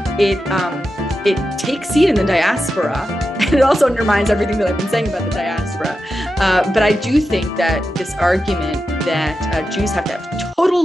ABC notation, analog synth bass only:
X:1
M:4/4
L:1/16
Q:1/4=114
K:Dm
V:1 name="Analog synth bass" clef=bass
D,,2 z D,, z D, z D,, z2 D,,2 z2 =B,,,2 | B,,,2 z B,,, B,, B,, z F,, z2 D,,2 z B,,, _E,, =E,, | _E,,2 z E,, _E, E, z G,, z2 G,,2 z2 B,,,2 | A,,,2 z A,,, z A,, z D,, z2 C,,2 z G,,, E,, _E,, |
D,,2 z D,, D, D, z D,, z2 D,,2 z2 =B,,,2 |]